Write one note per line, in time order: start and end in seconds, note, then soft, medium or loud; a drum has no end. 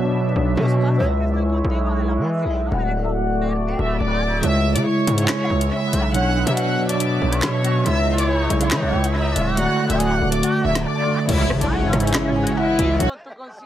0.00 0.02 B2 loud
0.00 0.33 B2 loud
0.00 0.30 B2 medium
0.00 0.03 F#3 loud
0.00 0.30 F#3 medium
0.00 0.98 B3 medium
0.00 0.04 D4 medium
0.00 0.98 D4 medium
0.00 0.05 C#5 loud
0.00 0.54 D5 medium
0.00 2.68 E5 loud
0.04 0.31 D4 medium
0.04 0.32 C#5 medium
0.04 0.55 D6 medium
0.34 0.56 B1 loud
0.34 0.71 B2 medium
0.34 0.72 F#3 medium
0.34 0.72 D4 medium
0.34 0.73 C#5 medium
0.57 0.98 B2 loud
0.57 0.98 C#5 medium
0.57 0.98 C#6 medium
0.77 0.96 B2 medium
0.77 0.97 F#3 medium
0.77 0.97 D4 medium
0.77 0.98 C#5 medium
1.00 1.62 C#2 loud
1.00 2.70 G#3 medium
1.00 2.70 E4 medium
1.00 1.30 E5 loud
1.00 1.31 E6 medium
1.32 1.41 D5 medium
1.32 1.41 D6 medium
1.43 1.73 C#5 medium
1.43 1.74 C#6 medium
1.64 2.19 B1 loud
1.76 2.26 C#5 medium
1.76 2.26 C#6 medium
2.18 2.46 E3 medium
2.29 2.69 E5 medium
2.29 2.70 E6 medium
2.45 2.70 B1 loud
2.72 3.75 D1 loud
2.72 4.41 A3 medium
2.72 4.41 F#4 medium
2.72 4.41 D5 loud
2.72 3.02 F#5 medium
2.72 3.02 F#6 medium
3.03 3.12 E5 medium
3.03 3.12 E6 medium
3.15 3.45 F#5 medium
3.15 3.45 F#6 medium
3.46 3.55 D5 medium
3.46 3.55 D6 medium
3.78 3.99 D1 loud
3.78 3.95 E5 medium
3.78 3.96 E6 medium
4.00 4.41 D1 loud
4.00 4.40 D5 medium
4.00 4.41 D6 medium
4.41 4.77 C#2 loud
4.41 4.96 C#3 loud
4.41 4.97 G#3 medium
4.41 6.13 G#3 medium
4.41 6.13 E4 medium
4.41 4.97 E4 medium
4.41 4.98 C#5 loud
4.41 4.73 E5 loud
4.41 9.53 E5 loud
4.41 4.74 E6 medium
4.41 closed hi-hat medium
4.75 4.85 C#3 loud
4.75 4.83 D5 medium
4.75 4.84 D6 medium
4.75 closed hi-hat medium
4.86 5.16 C#5 medium
4.86 5.16 C#6 medium
5.06 5.28 G#2 loud
5.06 5.15 C#3 medium
5.06 5.16 G#3 medium
5.06 5.17 E4 medium
5.06 5.17 C#5 medium
5.06 closed hi-hat medium
5.16 5.90 C#3 medium
5.16 5.90 G#3 medium
5.16 5.91 E4 medium
5.16 5.68 C#5 medium
5.16 5.91 C#5 medium
5.16 5.69 C#6 medium
5.16 closed hi-hat medium
5.28 snare loud
5.28 clap medium
5.50 5.71 C#2 loud
5.61 closed hi-hat medium
5.72 6.12 E5 medium
5.72 6.13 E6 medium
5.93 6.44 B1 loud
5.93 closed hi-hat medium
6.13 6.68 B2 medium
6.13 6.68 F#3 medium
6.13 7.84 B3 medium
6.13 7.84 D4 medium
6.13 6.69 D4 medium
6.13 6.70 C#5 loud
6.13 6.45 F#5 loud
6.13 6.45 F#6 medium
6.13 closed hi-hat medium
6.47 7.19 B2 loud
6.47 6.55 E5 medium
6.47 6.55 E6 medium
6.47 closed hi-hat medium
6.57 6.88 F#5 medium
6.57 6.88 F#6 medium
6.57 closed hi-hat medium
6.78 6.86 B2 medium
6.78 6.87 F#3 medium
6.78 6.88 D4 medium
6.78 6.89 C#5 medium
6.88 7.16 B2 medium
6.88 7.16 F#3 medium
6.88 7.17 D4 medium
6.88 7.17 C#5 medium
6.88 7.40 D5 medium
6.88 7.40 D6 medium
6.88 closed hi-hat medium
7.00 closed hi-hat medium
7.19 7.42 B1 loud
7.19 7.57 B2 medium
7.19 7.57 F#3 medium
7.19 7.58 D4 medium
7.19 7.58 C#5 medium
7.33 closed hi-hat medium
7.42 7.84 B2 loud
7.42 7.83 C#5 medium
7.42 7.84 C#6 medium
7.42 snare loud
7.42 clap loud
7.63 7.82 B2 medium
7.63 7.82 F#3 medium
7.63 7.83 D4 medium
7.63 7.84 C#5 medium
7.63 closed hi-hat medium
7.84 8.48 C#2 loud
7.84 8.39 C#3 medium
7.84 8.40 G#3 medium
7.84 9.56 G#3 medium
7.84 9.56 E4 medium
7.84 8.40 E4 medium
7.84 8.41 C#5 loud
7.84 8.16 E5 loud
7.84 8.16 E6 medium
7.84 closed hi-hat medium
8.18 8.26 D5 medium
8.18 8.27 D6 medium
8.18 closed hi-hat medium
8.29 8.59 C#5 medium
8.29 8.59 C#6 medium
8.50 8.73 B1 loud
8.50 8.58 C#3 medium
8.50 8.59 G#3 medium
8.50 8.60 E4 medium
8.50 8.61 C#5 medium
8.50 closed hi-hat medium
8.59 9.33 C#3 medium
8.59 9.33 G#3 medium
8.59 9.34 E4 medium
8.59 9.11 C#5 medium
8.59 9.34 E5 medium
8.59 9.12 C#6 medium
8.59 closed hi-hat medium
8.71 8.84 E3 loud
8.71 snare loud
8.71 clap medium
8.82 8.93 B1 loud
8.93 9.34 C#2 loud
9.04 closed hi-hat medium
9.15 9.55 E5 medium
9.15 9.55 E6 medium
9.36 9.67 D1 loud
9.36 closed hi-hat medium
9.56 10.11 D3 loud
9.56 10.11 A3 loud
9.56 11.27 A3 medium
9.56 11.27 F#4 medium
9.56 10.12 F#4 loud
9.56 11.27 D5 loud
9.56 10.13 D5 loud
9.56 9.88 F#5 medium
9.56 9.88 F#6 medium
9.56 closed hi-hat medium
9.89 10.20 D1 loud
9.89 9.97 E5 medium
9.89 9.98 E6 medium
9.89 closed hi-hat medium
10.00 10.31 F#5 medium
10.00 10.31 F#6 medium
10.00 closed hi-hat medium
10.20 10.42 D1 loud
10.20 10.30 D3 medium
10.20 10.30 A3 medium
10.20 10.31 F#4 medium
10.20 10.31 D5 medium
10.31 10.59 D3 medium
10.31 10.59 A3 medium
10.31 10.60 F#4 medium
10.31 10.41 D5 medium
10.31 10.60 D5 medium
10.31 10.41 D6 medium
10.31 closed hi-hat medium
10.43 closed hi-hat medium
10.63 10.85 D1 loud
10.63 11.00 D3 medium
10.63 11.00 A3 medium
10.63 11.01 F#4 medium
10.63 11.01 D5 medium
10.63 10.81 E5 medium
10.63 10.81 E6 medium
10.75 snare medium
10.75 closed hi-hat medium
10.86 11.26 D5 medium
10.86 11.27 D6 medium
11.05 11.24 D3 medium
11.05 11.25 A3 medium
11.05 11.26 F#4 medium
11.05 11.26 D5 medium
11.27 11.52 C#2 loud
11.27 11.82 C#3 loud
11.27 13.10 E3 medium
11.27 11.83 G#3 loud
11.27 12.98 G#3 medium
11.27 11.59 E4 loud
11.27 12.98 E4 loud
11.27 11.83 E4 medium
11.27 11.84 C#5 loud
11.27 11.59 E5 medium
11.27 closed hi-hat medium
11.27 crash loud
11.27 impact medium
11.50 11.60 C#3 loud
11.50 cross-stick loud
11.61 11.84 B1 loud
11.61 11.69 D4 medium
11.61 11.70 D5 medium
11.61 closed hi-hat medium
11.71 12.02 C#4 medium
11.71 12.02 C#5 medium
11.71 11.92 F#5 medium
11.82 11.93 G#2 loud
11.92 12.16 G#2 loud
11.92 12.01 C#3 medium
11.92 12.02 G#3 medium
11.92 12.03 E4 medium
11.92 12.03 C#5 medium
11.92 12.33 E5 medium
11.92 cross-stick medium
11.92 closed hi-hat medium
12.00 12.75 C#3 medium
12.00 12.76 G#3 medium
12.00 12.54 C#4 medium
12.00 closed hi-hat medium
12.05 12.77 E4 medium
12.05 12.55 C#5 medium
12.05 12.77 C#5 medium
12.05 closed hi-hat medium
12.14 12.32 C#3 loud
12.14 snare loud
12.14 clap medium
12.31 12.46 G#2 loud
12.36 12.56 G#5 medium
12.47 closed hi-hat medium
12.57 12.98 E4 medium
12.57 12.98 E5 medium
12.57 12.78 F#5 medium
12.79 12.99 C#2 loud
12.79 12.99 E5 medium
12.79 closed hi-hat medium
12.99 13.10 B1 loud
12.99 13.10 B2 loud
12.99 13.10 D3 loud
12.99 13.10 F#3 loud
12.99 13.10 B3 medium
12.99 13.10 D4 loud
12.99 13.10 F#4 loud
12.99 13.10 C#5 loud
12.99 13.10 F#5 medium
12.99 closed hi-hat medium